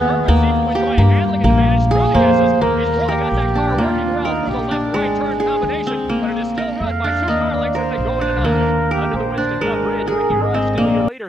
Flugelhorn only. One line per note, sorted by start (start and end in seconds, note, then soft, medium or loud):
2.15 2.63 C5 loud
2.62 3.10 A#4 medium
3.09 3.81 G4 medium
3.80 4.27 F4 medium
4.25 4.50 D#4 medium
4.49 4.83 G4 medium
6.81 7.25 F5 medium
7.28 7.50 D#5 medium
7.52 7.77 D5 medium
7.75 8.47 C5 medium
8.46 8.94 A#4 medium
8.92 9.17 G4 medium
9.15 9.37 C5 medium
9.38 9.63 C5 medium
9.61 10.07 A#4 medium
10.08 10.33 A#4 medium
10.31 10.44 G#4 medium
10.42 10.77 D#5 medium
10.78 11.08 D5 medium